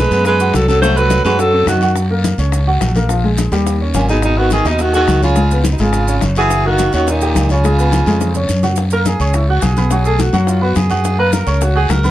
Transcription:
Already playing: G#3
0.00 B4
0.11 F#2 B3 B4, high conga, short guiro, maracas
0.25 G#3 B4, high bongo, high conga, long guiro, maracas
0.40 F#4 F#5, high conga, maracas
0.54 C2 F#3 A4, high bongo, low bongo, high conga, short guiro, maracas
0.68 F#3 C4 A4 C5, high conga, short guiro, maracas
0.82 F#3 A3 F#4 C5, high bongo, high conga, long guiro, maracas
0.96 F#3 A3 A4 B4, high bongo, high conga, maracas
1.10 high bongo, high conga, short guiro, maracas
1.24 F#2 F#3 G#3 F#4 B4, high conga, short guiro, maracas
1.39 F#3 A4, high bongo, high conga, long guiro, maracas
1.53 C4 C5, high conga
1.66 F#2 D#3 F#4, high bongo, low bongo, high conga, short guiro, maracas
1.81 F#4 F#5, high bongo, short guiro, maracas
1.96 high bongo, high conga, long guiro, maracas
2.10 A#3 A#4, high conga
2.24 high bongo, high conga, short guiro, maracas
2.38 C#2 C#4 C#5, high conga, short guiro, maracas
2.52 high bongo, high conga, long guiro, maracas
2.67 F#4 F#5, high conga
2.81 A#1, high bongo, low bongo, high conga, short guiro, maracas
2.95 A#3 A#4, high conga, short guiro, maracas
3.09 F3 F4, high bongo, high conga, long guiro, maracas
3.24 G#3 G#4, high bongo, high conga
3.38 high bongo, high conga, short guiro, maracas
3.52 D#2 G3 G4, high bongo, high conga, short guiro, maracas
3.66 high bongo, high conga, long guiro, maracas
3.81 C#4 C#5, high conga
3.94 G#1 A#2 C#4, high bongo, low bongo, high conga, short guiro, maracas
4.09 B2 D#4 G#4 G#5, high bongo, short guiro, maracas
4.22 B2 D#4, high bongo, high conga, long guiro, maracas
4.37 D#3 B3 F#4 B4, high conga
4.50 D#3 G#4, high bongo, high conga, short guiro, maracas
4.65 D#2 B2 D#4 D#5, high conga, short guiro, maracas
4.79 D#3 F#4, high bongo, high conga, long guiro, maracas
4.93 D#3 F#4 G#4 G#5, high conga, maracas
5.07 C#2, high bongo, low bongo, high conga, short guiro, maracas
5.22 C#3 C#4 F4 C#5, high conga, short guiro, maracas
5.36 G#3 G#4, high bongo, high conga, long guiro, maracas
5.50 B3 B4, high bongo, high conga, maracas
5.64 high bongo, high conga, short guiro, maracas
5.72 B2 D#4
5.78 G#1 C#3 G#3 F4 G#4, high bongo, high conga, short guiro, maracas
5.93 high bongo, high conga, long guiro, maracas
6.08 C#4 C#5, high conga, maracas
6.21 F#1, high bongo, low bongo, high conga, short guiro, maracas
6.35 E3 F#4 G#4 F#5, high bongo, short guiro, maracas
6.50 high bongo, high conga, long guiro, maracas
6.65 D#3 A#3 F#4 A#4, high conga
6.78 high bongo, high conga, short guiro, maracas
6.92 D#2 D#3 C#4 F#4 C#5, high conga, short guiro, maracas
7.07 A#2 D#4, high bongo, high conga, long guiro, maracas
7.21 G4 G5, high conga, maracas
7.35 C#2, high bongo, low bongo, high conga, short guiro, maracas
7.49 C#3 C#4 F4 C#5, high conga, short guiro, maracas
7.64 G#3 G#4, high bongo, high conga, long guiro, maracas
7.78 B3 B4, high bongo, high conga, maracas
7.92 high bongo, high conga, short guiro, maracas
8.06 F2 G#3 G#4, high conga, short guiro, maracas
8.21 high bongo, high conga, long guiro, maracas
8.34 C#4 C#5, low bongo, high conga, maracas
8.49 F#2, high conga, short guiro, maracas
8.63 F#4 F#5, low bongo, short guiro, maracas
8.76 high bongo, high conga, long guiro, maracas
8.90 A#3 A#4 A#5, high conga, maracas
9.05 G#4, high bongo, high conga, short guiro, maracas
9.20 C#2 C#4 C#5 C#6, high conga, short guiro, maracas
9.33 E4, high bongo, high conga, long guiro, maracas
9.48 F#4 F#5 F#6, high conga
9.62 B1 G#4, high bongo, low bongo, high conga, short guiro, maracas
9.77 B3 B4 B5, high conga, short guiro, maracas
9.90 F#3 F#4 F#5, high bongo, high conga, long guiro, maracas
10.05 A3 G#4 A4 A5, high bongo, high conga, maracas
10.19 F#4, high bongo, high conga, short guiro, maracas
10.33 F#2 F#3 F#4 F#5, high bongo, short guiro, maracas
10.47 F4, high bongo, high conga, long guiro, maracas
10.61 B3 F#4 B4 B5, high conga
10.75 F#2 G#4, high bongo, low bongo, high conga, short guiro, maracas
10.90 F#4 F#5 F#6, high bongo, high conga, short guiro, maracas
11.04 high bongo, high conga, long guiro, maracas
11.18 A#3 A#4 B4 A#5, high conga
11.32 A#4, high bongo, high conga, short guiro, maracas
11.46 C#2 C#4 C#5 C#6, high conga, short guiro, maracas
11.61 F#4, high bongo, high conga, long guiro, maracas
11.75 F#4 G#4 F#5 F#6, high conga
11.89 C#2 A#4, high bongo, low bongo, high conga, short guiro, maracas
12.03 B3 B4 B5, high conga, short guiro, maracas

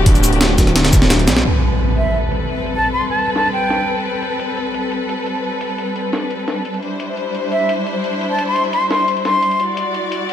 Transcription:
Already playing: D1 D4 F#4 G4
0.06 kick, closed hi-hat
0.15 closed hi-hat, cabasa
0.23 closed hi-hat, cabasa
0.33 closed hi-hat
0.41 snare, closed hi-hat
0.58 D1, kick, snare, closed hi-hat, cabasa
0.67 cross-stick, closed hi-hat
0.76 snare, closed hi-hat
0.85 snare, closed hi-hat
0.93 kick, snare, closed hi-hat, cabasa
1.02 snare
1.10 snare, closed hi-hat
1.19 closed hi-hat
1.28 B1, snare, closed hi-hat, cabasa
1.37 snare
1.45 G3 C4 A4 B4, closed hi-hat, crash, impact
1.62 closed hi-hat
1.80 closed hi-hat
1.97 E5, closed hi-hat
2.14 closed hi-hat
2.32 closed hi-hat
2.49 closed hi-hat
2.58 closed hi-hat
2.66 closed hi-hat
2.75 A5
2.84 closed hi-hat
2.93 C6, closed hi-hat
3.01 closed hi-hat
3.10 A5, closed hi-hat
3.18 closed hi-hat
3.36 A5, snare, closed hi-hat
3.53 G5, closed hi-hat
3.62 closed hi-hat
3.70 snare, closed hi-hat
3.88 closed hi-hat
3.97 closed hi-hat
4.05 closed hi-hat
4.22 closed hi-hat
4.40 closed hi-hat
4.57 closed hi-hat
4.74 closed hi-hat
4.92 closed hi-hat
5.09 closed hi-hat
5.26 closed hi-hat
5.35 closed hi-hat
5.44 closed hi-hat
5.61 closed hi-hat
5.70 closed hi-hat
5.78 closed hi-hat
5.87 closed hi-hat
5.96 closed hi-hat
6.13 snare, closed hi-hat
6.30 closed hi-hat
6.39 closed hi-hat
6.48 snare, closed hi-hat
6.65 closed hi-hat
6.74 closed hi-hat
6.83 D4 E4 C5, closed hi-hat
7.00 closed hi-hat
7.17 closed hi-hat
7.35 closed hi-hat
7.52 E5, closed hi-hat
7.69 closed hi-hat
7.87 closed hi-hat
8.04 closed hi-hat
8.13 closed hi-hat
8.21 closed hi-hat
8.30 A5
8.39 closed hi-hat
8.47 C6, closed hi-hat
8.56 closed hi-hat
8.65 closed hi-hat
8.73 C6, closed hi-hat
8.91 C6, snare, closed hi-hat
9.08 closed hi-hat
9.17 closed hi-hat
9.25 C6, snare, closed hi-hat
9.43 closed hi-hat
9.51 closed hi-hat
9.60 E4 F#4 D5, closed hi-hat
9.77 closed hi-hat
9.94 closed hi-hat
10.12 closed hi-hat
10.29 closed hi-hat

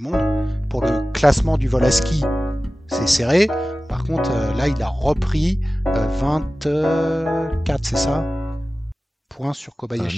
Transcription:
0.13 G#1 D#4 G#4 C#5 E5
0.81 D#4 G#4 C#5 E5
1.39 G#1
1.80 B3 E4 A#4 C#5
2.22 C#4 F#4 B4 D#5
2.64 D#2
2.91 C#4 F#4 B4 D#5
3.48 E4 A#4 D#5 F#5
3.90 B1
4.17 C#4 F#4 B4 D#5
5.01 F1
5.16 F#1
5.86 C#4 F#4 B4 E5
6.27 C#2
6.42 C#2
6.83 C#4 F#4 B4 E5
7.25 E4 A4 D#5 G#5
7.52 E2
7.67 A1
7.94 C#4 F#4 B4 E5

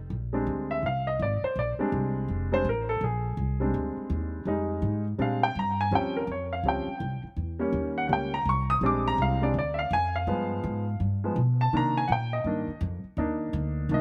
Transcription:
0.10 A#1
0.33 G3 G#3 C4 D4
0.47 D2
0.71 E5
0.83 C2 F5
1.07 D#5
1.19 G#1 D5
1.42 C5, muted upright bass stroke
1.56 A#1 D5
1.79 G3 G#3 C4 D4, muted upright bass stroke
1.92 C2
2.28 F1
2.52 G3 G#3 C4 D4 C5
2.64 A1
2.69 A#4
2.89 A4
3.01 A#1 G#4
3.37 C2
3.60 G3 G#3 C4 D4
3.74 D2
3.97 muted upright bass stroke
4.10 D#2
4.45 F2 G3 G#3 D#4
4.82 G#2
5.18 A#2 G3 G#3 C4 D4 F5
5.43 G5
5.55 G2 A#5
5.81 G#5
5.91 D#2 F3 G3 C4 C#4
5.95 G5
6.17 A#4
6.27 F2
6.32 C#5
6.53 F5
6.63 C#2 F3 G3 C4 C#4
6.68 G5
6.87 muted upright bass stroke
7.00 C2
7.23 muted upright bass stroke
7.36 E2
7.59 G3 A#3 C#4
7.72 D#2
7.98 F#5
8.08 C#2 G3 A#3 C#4 F#5
8.13 G5
8.34 A#5
8.45 C2 C#6
8.70 D#6
8.81 A#1 G3 G#3 C4 D4
8.86 D6
9.08 A#5
9.18 C2 F5
9.42 G3 G#3 C4 D4 D5
9.54 D2
9.59 D5
9.74 E5
9.79 F5
9.91 F2 G#5
10.16 F5
10.27 G2 F3 G#3 B3
10.64 G#2
11.00 G2
11.24 F3 G#3 B3
11.36 B2
11.61 A5
11.73 C3 D#3 A#3 D4 A#5
11.97 G#5
12.08 A#2 F#5
12.12 G5
12.33 D#5
12.44 G2 D#3 A#3 D4
12.68 muted upright bass stroke
12.81 F2
13.04 muted upright bass stroke
13.17 D#2 A#3 D4 D#4
13.53 D2
13.89 C2 D#3 A#3 D4
13.94 D#5

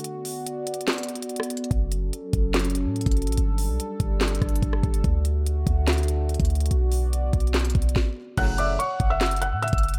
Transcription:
Already playing: F#4
0.04 B3 D5, closed hi-hat
0.25 open hi-hat
0.47 closed hi-hat
0.67 closed hi-hat
0.74 closed hi-hat
0.81 closed hi-hat
0.88 snare, clap, closed hi-hat
0.93 closed hi-hat
0.98 closed hi-hat
1.03 closed hi-hat
1.09 closed hi-hat
1.15 closed hi-hat
1.22 closed hi-hat
1.29 closed hi-hat
1.36 cross-stick, closed hi-hat
1.43 closed hi-hat
1.50 closed hi-hat
1.57 closed hi-hat
1.64 closed hi-hat
1.71 F#1 F#3 C#4 A4, kick, closed hi-hat
1.92 closed hi-hat
2.13 closed hi-hat
2.33 F#1, kick, closed hi-hat
2.54 snare, clap, closed hi-hat
2.59 closed hi-hat
2.65 closed hi-hat
2.70 closed hi-hat
2.75 closed hi-hat
2.85 A2
2.96 closed hi-hat
3.01 closed hi-hat
3.06 F#1, kick, closed hi-hat
3.11 closed hi-hat
3.17 closed hi-hat
3.22 closed hi-hat
3.27 A1, closed hi-hat
3.32 closed hi-hat
3.37 G1 G3 D4, closed hi-hat
3.58 open hi-hat
3.69 B1
3.80 closed hi-hat
4.00 G1, kick, closed hi-hat
4.21 snare, clap, closed hi-hat
4.28 closed hi-hat
4.35 closed hi-hat
4.42 G1, kick, cross-stick, closed hi-hat
4.49 closed hi-hat
4.56 closed hi-hat
4.62 G1, kick, closed hi-hat
4.73 cross-stick
4.83 G1, kick, closed hi-hat
4.94 closed hi-hat
5.04 D2 D3 A3 F#4, kick, closed hi-hat
5.25 closed hi-hat
5.46 closed hi-hat
5.67 D2, kick, closed hi-hat
5.88 snare, clap, closed hi-hat
5.93 closed hi-hat
5.98 closed hi-hat
6.03 closed hi-hat
6.08 closed hi-hat
6.29 closed hi-hat
6.34 closed hi-hat
6.40 D2, kick, closed hi-hat
6.45 closed hi-hat
6.50 closed hi-hat
6.55 closed hi-hat
6.60 closed hi-hat
6.66 closed hi-hat
6.71 B1 B3 F#4 D5, closed hi-hat
6.92 open hi-hat
7.13 closed hi-hat
7.33 B1, kick, closed hi-hat
7.40 closed hi-hat
7.47 closed hi-hat
7.54 snare, clap, closed hi-hat
7.59 closed hi-hat
7.65 closed hi-hat
7.70 closed hi-hat
7.75 B1, kick, closed hi-hat
7.82 closed hi-hat
7.89 closed hi-hat
7.96 kick, snare
8.37 F#1 A2 C#3 F#3 F#5 F#6, kick, closed hi-hat, crash
8.58 D5 E5 D6, closed hi-hat
8.79 C#5 F#5 C#6, closed hi-hat
9.00 F#1, kick, closed hi-hat
9.10 E5 E6
9.21 snare, clap, closed hi-hat
9.26 closed hi-hat
9.31 closed hi-hat
9.36 closed hi-hat
9.42 F#5 F#6, closed hi-hat
9.52 A2
9.62 E5 E6, closed hi-hat
9.68 closed hi-hat
9.73 F#1, kick, closed hi-hat
9.78 closed hi-hat
9.83 closed hi-hat
9.88 closed hi-hat
9.94 A1, closed hi-hat

